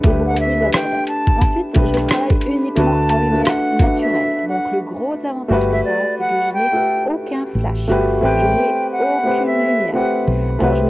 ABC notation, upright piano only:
X:1
M:4/4
L:1/16
Q:"Swing 16ths" 1/4=88
K:Glyd
V:1 name="Upright piano"
[A,DGB]3 [A,DGB]6- [A,DGB] [A,DGB]6 | [A,DFB]3 [A,DFB]3 [A,DFB]6- [A,DFB] z3 | [A,FGB]6- [A,FGB] [A,GAB]6- [A,GAB] [A,FGB]2 | [A,=CGB]6 [A,CGB]4 [A,CGB]4 [A,CGB]2 |]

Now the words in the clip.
et beaucoup plus abordable. Ensuite, je travaille uniquement en lumière naturelle. Donc le gros avantage que ça a, c'est que je n'ai aucun flash. Je n'ai aucune lumière. Alors je me